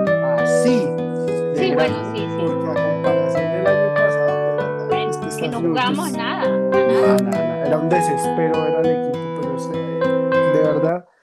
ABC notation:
X:1
M:3/4
L:1/16
Q:1/4=100
K:Em
V:1 name="Tine electric piano"
d2 d2 B6 z2 | z6 d2 c2 e2 | d2 d4 B2 A3 z | z6 c2 c2 _e2 |
e4 ^g6 z2 | z6 c2 c4 |]
V:2 name="Nylon-string guitar"
E,2 B,2 D2 B,2 ^G2 B,2 | A,,2 E,2 C2 E,2 E2 E,2 | D,2 A,2 F2 A,2 F2 A,2 | C,2 G,2 _E2 G,2 G2 G,2 |
E,2 B,2 ^G2 B,2 B2 B,2 | E,2 C2 E,2 C2 E,2 C2 |]